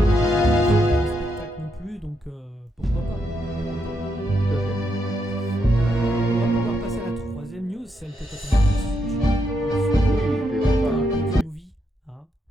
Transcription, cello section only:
0.21 0.29 G#2 soft
0.45 0.53 G#2 medium
0.69 0.77 G#2 medium
2.84 4.21 E2 soft
4.26 5.63 G2 soft
5.65 7.08 A#2 medium
9.01 9.44 A#3 soft
9.47 10.39 D4 soft
10.42 10.89 C4 soft
10.89 11.36 A#3 medium
11.36 11.41 C4 medium

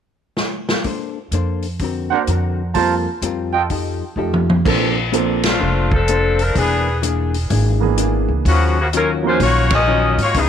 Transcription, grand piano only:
2.11 2.26 A#3 soft
2.11 2.26 D4 soft
2.11 2.26 F#4 soft
2.11 2.27 C5 soft
2.76 3.03 A#3 soft
2.76 3.03 F4 soft
2.76 3.04 A4 soft
2.76 3.04 C5 medium
4.18 4.46 A3 soft
4.18 4.46 F4 soft
4.18 4.46 G4 soft
4.18 4.47 D#5 soft
4.65 4.93 F3 medium
4.65 4.93 A#3 soft
4.65 4.94 C4 medium
4.65 4.94 D4 medium
4.65 4.94 A4 medium
5.13 5.41 F3 medium
5.13 5.41 A#3 medium
5.13 5.41 C4 medium
5.13 5.41 D4 medium
5.13 5.41 A4 medium
7.80 8.41 E3 medium
7.80 8.42 A#3 medium
7.80 8.42 B3 medium
7.80 8.42 D4 medium
7.80 8.43 G#4 medium
9.23 9.38 F3 medium
9.23 9.39 A#3 medium
9.23 9.39 C#4 soft
9.23 9.39 D#4 soft
9.23 9.39 F#4 medium

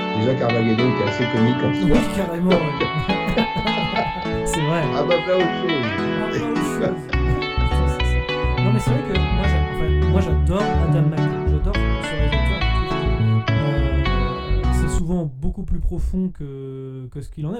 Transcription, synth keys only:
0.00 0.61 F#3 medium
0.00 0.61 A3 medium
0.00 0.61 D4 medium
0.00 0.61 A4 medium
0.78 1.09 F#3 medium
0.78 1.09 A3 medium
0.78 1.09 D4 medium
0.78 1.10 G#4 medium
1.36 1.67 F#3 medium
1.36 1.67 A3 medium
1.36 1.67 D4 medium
1.36 1.67 A4 medium
1.94 2.25 F#3 medium
1.94 2.25 A3 medium
1.94 2.25 D4 medium
1.94 2.25 A4 medium
2.51 2.82 E3 medium
2.51 2.83 A3 medium
2.51 2.83 C#4 medium
2.51 2.83 A4 medium
3.09 3.40 E3 medium
3.09 3.40 A3 medium
3.09 3.40 C#4 medium
3.09 3.40 B4 medium
3.67 3.98 E3 medium
3.67 3.98 A3 medium
3.67 3.98 C#4 medium
3.67 3.98 A4 medium
4.25 4.55 E3 medium
4.25 4.56 A3 medium
4.25 4.56 C#4 medium
4.25 4.56 A4 medium
4.82 5.13 E3 medium
4.82 5.13 G#3 medium
4.82 5.13 B3 medium
4.82 5.13 F#4 medium
5.40 5.71 E3 medium
5.40 5.71 G#3 medium
5.40 5.71 B3 medium
5.40 5.71 F#4 medium
5.98 6.29 E3 medium
5.98 6.29 G#3 medium
5.98 6.29 B3 medium
5.98 6.29 F#4 medium
6.55 6.86 E3 medium
6.55 6.86 G#3 medium
6.55 6.86 B3 medium
6.55 6.86 F#4 medium
7.13 7.44 D3 medium
7.13 7.44 B3 medium
7.13 7.44 C#4 medium
7.13 7.44 F#4 medium
7.71 8.02 D3 medium
7.71 8.02 B3 medium
7.71 8.02 C#4 medium
7.71 8.02 F#4 medium
8.28 8.59 D3 medium
8.28 8.59 B3 medium
8.28 8.60 C#4 medium
8.28 8.60 F#4 medium
8.86 9.14 D3 medium
8.86 9.15 B3 medium
8.86 9.15 C#4 medium
8.86 9.15 G#4 medium
9.15 9.84 D3 medium
9.15 9.84 F#3 medium
9.15 9.84 A3 medium
9.15 9.85 F#4 medium
10.01 10.32 D3 medium
10.01 10.32 F#3 medium
10.01 10.33 A3 medium
10.01 10.33 F#4 medium
10.59 10.90 D3 medium
10.59 10.90 F#3 medium
10.59 10.90 A3 medium
10.59 10.90 F#4 loud
11.17 11.48 D3 medium
11.17 11.48 F#3 medium
11.17 11.48 A3 medium
11.17 11.48 F#4 medium
11.75 12.06 C#3 medium
11.75 12.06 E3 medium
11.75 12.06 A3 medium
11.75 12.06 E4 medium
12.32 12.63 C#3 medium
12.32 12.63 E3 medium
12.32 12.63 A3 medium
12.32 12.63 E4 medium
12.90 13.21 C#3 medium
12.90 13.21 E3 medium
12.90 13.21 A3 medium
12.90 13.21 E4 medium
13.48 13.79 C#3 medium
13.48 13.79 E3 medium
13.48 13.79 A3 medium
13.48 13.79 C#4 medium
14.05 14.36 C#3 medium
14.05 14.36 F#3 medium
14.05 14.36 B3 medium
14.05 14.37 F#4 medium
14.63 14.94 C#3 medium
14.63 14.94 F#3 medium
14.63 14.94 B3 medium
14.63 14.94 F#4 medium

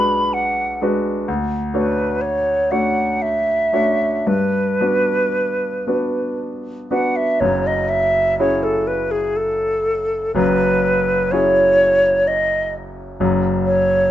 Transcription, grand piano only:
0.00 1.30 B1 medium
0.00 0.81 G#3 soft
0.00 0.82 D4 soft
0.00 0.82 F#4 soft
0.00 0.83 B4 soft
0.81 1.24 G#3 soft
0.81 1.24 D4 soft
0.81 1.25 F#4 soft
0.81 1.25 B4 soft
1.28 1.74 D2 medium
1.74 2.67 A3 soft
1.74 2.67 D4 soft
1.74 2.68 F#4 soft
1.74 2.68 C#5 soft
2.71 3.70 A3 soft
2.71 3.70 D4 soft
2.71 3.70 F#4 soft
2.71 3.70 C#5 soft
3.73 4.23 A3 soft
3.73 4.23 D4 soft
3.73 4.24 F#4 soft
3.73 4.24 C#5 soft
4.27 4.80 G2 soft
4.81 5.83 B3 soft
4.81 5.83 D4 soft
4.81 5.83 F#4 soft
4.81 5.83 B4 soft
5.87 6.87 B3 soft
5.87 6.88 D4 soft
5.87 6.88 F#4 soft
5.87 6.88 B4 soft
6.91 7.38 B3 soft
6.91 7.38 D4 soft
6.91 7.38 F#4 soft
6.91 7.39 B4 soft
7.41 8.36 F#1 medium
7.41 8.37 F#2 medium
8.39 10.31 C#4 soft
8.39 10.31 E4 soft
8.39 10.31 F#4 soft
8.39 10.31 G#4 soft
10.35 11.29 F#1 medium
10.35 11.29 F#2 medium
11.32 13.17 C#4 soft
11.32 13.17 E4 soft
11.32 13.17 F#4 soft
11.32 13.17 G#4 soft
13.20 14.10 F#1 medium
13.20 14.11 F#2 medium

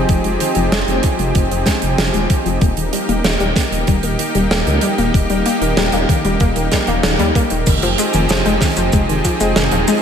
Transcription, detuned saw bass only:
0.09 0.21 F1 loud
0.25 0.37 F1 medium
0.56 0.68 F1 medium
0.72 0.84 F1 loud
0.88 1.00 F1 medium
1.19 1.32 F1 medium
1.35 1.47 F1 loud
1.51 1.63 F1 medium
1.83 1.95 F1 medium
1.99 2.11 F1 loud
2.14 2.26 D#1 medium
2.46 2.58 F1 medium
2.62 2.74 D#1 loud
2.77 2.90 D#1 medium
3.09 3.21 D#1 medium
3.24 3.37 D#1 loud
3.40 3.52 D#1 medium
3.72 3.84 D#1 medium
3.88 4.00 D#1 loud
4.03 4.16 D#1 medium
4.35 4.47 D#1 medium
4.51 4.63 D#1 loud
4.67 4.79 C#2 medium
4.98 5.10 D#1 medium
5.14 5.26 D#1 loud
5.30 5.42 D#1 medium
5.61 5.74 D#1 medium
5.77 5.89 D#1 loud
5.93 6.05 D#1 medium
6.25 6.37 D#1 medium
6.41 6.53 D#1 loud
6.56 6.68 D#1 medium
6.88 7.00 D#1 medium
7.04 7.16 D#1 loud
7.20 7.32 D#2 medium
7.51 7.63 D#1 medium
7.67 7.79 F1 loud
7.83 7.95 F1 medium
8.14 8.26 F1 medium
8.30 8.42 F1 loud
8.46 8.58 F1 medium
8.77 8.89 F1 medium
8.93 9.05 F1 loud
9.09 9.21 F1 medium
9.41 9.53 F1 medium
9.57 9.69 F1 loud
9.72 9.84 D#1 medium

